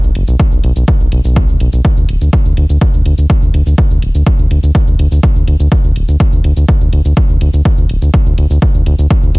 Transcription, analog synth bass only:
0.03 B1
0.15 F#1
0.28 B1
0.52 B1
0.64 B1
0.76 B1
1.00 B1
1.12 B1
1.24 B1
1.49 C#2
1.60 B1
1.73 B1
1.97 D2
2.09 D1
2.21 D2
2.45 D2
2.57 D2
2.69 D2
2.94 D2
3.05 D2
3.18 D2
3.42 D2
3.54 D2
3.66 D2
3.90 D2
4.02 D1
4.15 D2
4.39 D2
4.51 D2
4.63 D2
4.87 D2
4.99 D2
5.11 D2
5.36 D2
5.47 D2
5.60 D2
5.84 D2
5.96 D1
6.08 D2
6.32 D2
6.44 D2
6.57 D2
6.81 D2
6.93 D2
7.05 D2
7.29 D2
7.41 D2
7.53 D2
7.78 D2
7.89 D1
8.02 D2
8.26 D2
8.38 D2
8.50 D2
8.74 D2
8.86 D2
8.99 D2
9.23 D2
9.35 D2

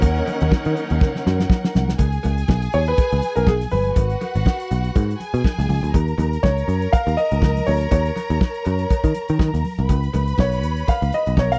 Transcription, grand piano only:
Already playing: D#5
2.74 C#5
2.88 B4
3.36 A#4
3.47 G#4
3.71 B4
6.43 C#5
6.93 F5
7.17 D#5
7.67 C#5
7.92 C#5
10.40 C#5
10.89 F5
11.14 D#5
11.39 C#5
11.52 F5

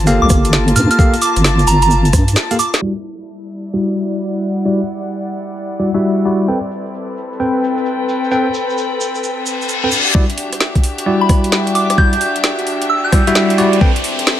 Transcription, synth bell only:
0.22 D6
0.76 F6
0.91 F6
1.22 D6
1.67 A#5
1.82 A#5
2.59 D6
11.21 B5
11.75 D6
11.90 D6
11.98 G6
12.90 E6
13.04 G6

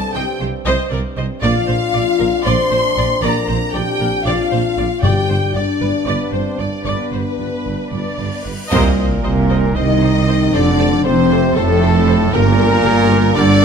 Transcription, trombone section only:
Already playing: G2 C4
1.42 F2 D4
5.03 G2 D4
8.70 A#2
9.77 D#3
10.55 D3
11.06 C3
11.58 A2
12.35 A#2
13.35 D3

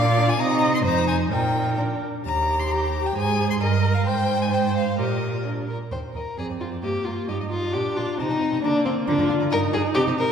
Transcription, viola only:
Already playing: D5
0.40 D#5
0.85 C5
1.32 A#4
2.71 G4
3.16 G#4
3.62 A#4
4.06 C5
4.51 C5
4.99 A#4
6.38 C4
6.83 A#3
7.28 D#4
7.73 D4
8.18 C4
8.62 A#3
9.06 F4
9.51 D#4

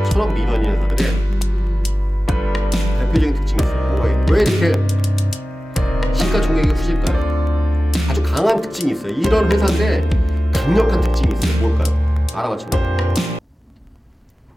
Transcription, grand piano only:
Already playing: G3 D4 F4 A4 B4
2.28 G3 D4 F4 A4 B4
3.58 C3 C4 D#4 A#4 D5
5.76 C3 C4 D#4 A#4 D5
6.19 D#3 C#4 F4 F#4 D#5
7.06 D3 C4 F4 A4 C5
7.14 D5
9.24 D3 C4 E4 A4 C5
9.31 F4
10.54 A#2 A#3 D4 G4 C5
12.72 A#2 A#3 D4 G4 C5

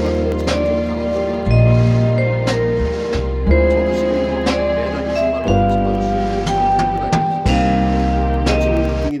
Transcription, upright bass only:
Already playing: D#2
1.46 A#1
2.80 D2
3.14 C2
3.47 D2
5.47 G1
7.13 muted upright bass stroke
7.45 C2

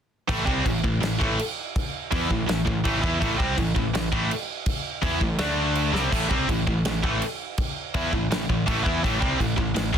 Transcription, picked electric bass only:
0.29 A1
0.47 C2
0.65 A1
0.84 A1
1.02 A1
1.21 A1
2.12 E2
2.30 A1
2.48 A1
2.67 A1
2.85 A1
3.04 E2
3.22 A1
3.40 C2
3.58 A1
3.76 A1
3.94 A1
4.13 A1
5.03 E2
5.20 A1
5.39 D2
5.93 C2
6.12 A1
6.31 C2
6.49 A1
6.67 A1
6.85 A1
7.04 A1
7.95 E2
8.13 A1
8.30 A1
8.49 A1
8.68 A1
8.86 E2
9.04 A1
9.22 C2
9.40 A1
9.58 A1
9.76 A1

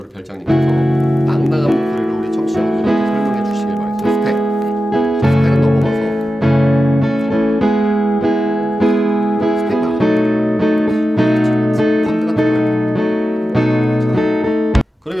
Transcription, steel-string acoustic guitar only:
0.46 F#2 C#3 E3 A3 E4
0.51 F#4
1.66 E3 A3 E4 F#4
2.55 E3 A3 E4 F#4
2.84 G#3 B3 E4
2.89 G#4
4.04 G#3 B3 E4 G#4
4.92 B3 E4 G#4
5.22 F#2 C#3 E3 A3 C#4 A4
5.82 E3 A3 C#4 A4
6.41 F#2 C#3 E3 A3 C#4 A4
7.01 E3 A3 C#4 A4
7.30 E3 A3 C#4 A4
7.61 G#3 B3 E4 G#4
8.21 G#3 B3 E4 G#4
8.80 G#3 B3 E4 G#4
9.40 G#3 B3 E4 G#4
9.70 B3 E4 G#4
10.00 B2 F#3 A3 D#4 A4
10.59 F#3 A3 D#4 A4
10.88 A3 D#4 A4
11.17 B2 F#3 A3 D#4 A4
11.77 F#3 A3 D#4 A4
12.06 A3 D#4 A4
12.36 B2 F#3 A3 D#4 A4
12.95 F#3 A3 D#4 A4
13.55 B2 F#3 A3 D#4 A4
14.14 F#3 A3 D#4 A4
14.44 A3 D#4 A4
14.74 F#2 C#3 E3 A3 C#4 A4

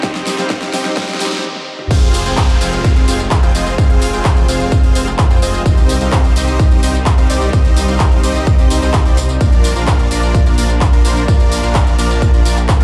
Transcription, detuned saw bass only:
0.03 C2
0.38 C2
0.73 C2
1.09 C2
1.91 F1
2.26 F1
2.61 F1
2.96 F1
3.08 F1
3.43 F1
3.55 F1
3.78 F1
4.13 F1
4.49 F1
4.84 F1
4.95 F1
5.31 F2
5.42 F1
5.66 C2
6.01 C2
6.36 C2
6.71 C2
6.83 C2
7.18 C2
7.30 C2
7.53 C2
7.88 C2
8.24 C2
8.59 C2
8.71 C2
8.82 C2
9.06 C2
9.41 A#1
9.76 A#1
10.11 A#1
10.46 A#1
10.58 A#1
10.93 A#1
11.05 A#1
11.28 A#1
11.63 A#1
11.99 A#1
12.34 A#1
12.45 A#1
12.81 A#1

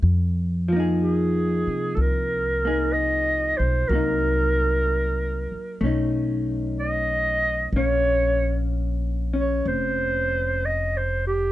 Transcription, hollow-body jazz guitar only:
0.68 F3
0.73 A#3 D#4
0.80 G#4
2.65 A#3 D#4 G#4
3.90 F#3 A#3
3.95 D#4
5.81 A3 C#4
5.85 D#4
7.76 A#3 C#4
9.34 C#4

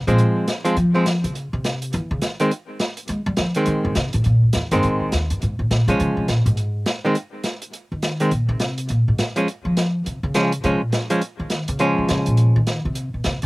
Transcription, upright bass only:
0.07 A#2
0.77 F3
1.24 C#3
1.53 C3
1.94 E3
2.11 C#3
3.09 G#3
3.26 G3
3.38 F3
3.55 E3
3.67 D#3
3.85 C#3
3.96 C3
4.14 A2
4.26 A#2
4.43 C#2
4.55 E2
4.72 G2
4.84 G#2
5.01 C2
5.13 D#2
5.31 G2
5.43 G#2
5.59 A2
5.71 A#2
5.88 C3
6.00 C#3
6.17 C3
6.28 A#2
6.46 G#2
7.92 D#3
8.32 A#2
8.49 C3
8.90 A#2
9.08 G#2
9.65 F3
10.07 C3
10.23 C#3
10.64 C3
10.82 A#2
11.40 D#3
11.69 C#3
11.98 C3
12.10 C#3
12.27 A#2
12.56 D#3
12.85 C3
13.14 B2
13.26 C3

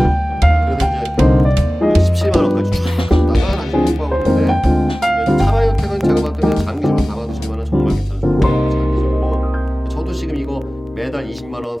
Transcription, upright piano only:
Already playing: G5
0.42 F5
0.81 G5
1.18 D3 A#3 C4 D#4 C5
1.45 D5
1.81 F3 G#3 D#4 G#4 D#5
2.21 D#5
2.34 F3 B3 D4 G4 B4
3.10 F3 B3 D4 G4
3.73 F3 C4 D4 G#4
4.11 C5
4.26 D#3 G#3 A#3 C4
4.49 G5
4.64 D3 G#3 C4 F4
5.02 F5
5.27 D3 G3 C4 F4
5.40 G5
6.02 D3 G#3 C4 F4
6.42 D#3 G#3 A#3 G4
6.83 D3 G#3 C4 G4
7.72 D3 G3 C4 F4
8.23 D3 A#3 C4 F4
8.37 C3 A#3
8.44 C4 C6
8.48 D#4
8.97 G4
9.05 C5
9.13 D#5
9.22 G5
9.32 C6
9.43 D#6
9.54 G6

